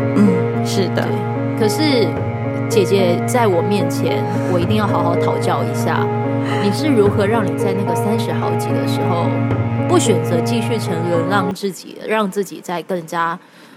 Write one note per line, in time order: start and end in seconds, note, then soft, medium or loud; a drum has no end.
0.00 2.17 A#2 loud
0.00 11.51 C#3 medium
0.00 11.51 G#3 medium
0.00 11.51 A#3 medium
0.00 0.23 C#4 medium
0.00 frame drum soft
0.27 0.50 A#4 medium
0.27 frame drum soft
0.54 1.01 A#3 medium
0.54 frame drum soft
1.09 1.32 G#4 medium
1.35 1.59 C#4 medium
1.35 frame drum soft
1.62 1.86 G#4 medium
1.62 frame drum soft
1.90 2.13 C#4 medium
1.90 frame drum soft
2.16 7.06 A#2 medium
2.16 3.11 A#4 medium
2.16 frame drum medium
2.44 2.68 C#4 medium
2.44 frame drum soft
2.72 2.95 A#4 medium
2.99 3.46 A#3 medium
3.25 frame drum soft
3.52 4.47 G#4 medium
3.52 3.76 G#4 medium
3.52 frame drum soft
3.80 4.04 C#4 medium
3.80 4.74 C#5 medium
4.08 4.31 G#4 medium
4.35 4.58 C#4 medium
4.35 frame drum soft
4.62 frame drum medium
4.89 5.13 C#4 medium
4.89 5.83 D#5 medium
4.89 frame drum soft
5.08 5.99 G#5 medium
5.16 5.40 A#4 medium
5.26 6.15 A#5 medium
5.43 5.90 A#3 medium
5.70 frame drum soft
5.97 6.21 G#4 medium
5.97 frame drum medium
6.24 6.48 C#4 medium
6.51 6.75 G#4 medium
6.79 7.02 C#4 medium
6.79 frame drum soft
7.06 11.51 A#2 loud
7.06 frame drum medium
7.33 7.57 C#4 medium
7.33 frame drum soft
7.60 7.84 A#4 medium
7.87 8.34 A#3 medium
7.87 8.81 A#5 medium
8.15 frame drum soft
8.42 8.66 G#4 medium
8.42 frame drum medium
8.70 8.93 C#4 medium
8.95 9.20 G#4 medium
8.95 9.90 G#5 medium
9.23 9.47 C#4 medium
9.23 10.18 A#5 soft
9.23 frame drum soft
9.51 frame drum medium
9.79 10.02 C#4 medium
10.05 10.29 A#4 medium
10.05 frame drum soft
10.33 10.80 A#3 medium
10.59 frame drum soft
10.87 11.11 G#4 medium
10.87 frame drum soft
11.14 11.38 C#4 medium
11.14 11.51 C#6 medium
11.14 frame drum soft
11.32 11.51 F6 soft
11.41 11.51 G#4 medium